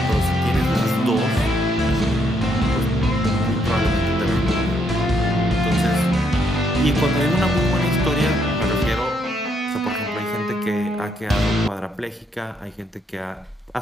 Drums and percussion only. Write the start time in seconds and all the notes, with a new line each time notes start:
0.12 kick, open hi-hat
0.54 kick, open hi-hat
0.75 snare, open hi-hat
1.17 open hi-hat
1.37 kick, open hi-hat
1.79 open hi-hat
1.89 kick
1.99 snare, open hi-hat
2.41 open hi-hat
2.53 snare
2.62 kick, open hi-hat
3.03 kick, open hi-hat
3.24 snare, open hi-hat
3.65 open hi-hat
3.85 kick, open hi-hat
4.28 open hi-hat
4.37 kick
4.48 snare, open hi-hat
4.89 open hi-hat
5.09 kick, open hi-hat
5.51 kick, open hi-hat
5.71 snare, open hi-hat
6.13 open hi-hat
6.33 kick, open hi-hat
6.75 open hi-hat
6.85 kick
6.95 snare, open hi-hat
7.37 open hi-hat
7.48 snare
7.57 kick, open hi-hat
8.00 kick, open hi-hat
8.20 snare, open hi-hat
8.62 open hi-hat
8.82 kick, crash
11.30 kick, crash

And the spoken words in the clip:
Pero si tienes las dos, sí. pues muy probablemente te va a ir muy bien. Entonces, y cuando digo una muy buena historia, me refiero, o sea, por ejemplo, hay gente que ha quedado cuadraplégica, hay gente que ha, ha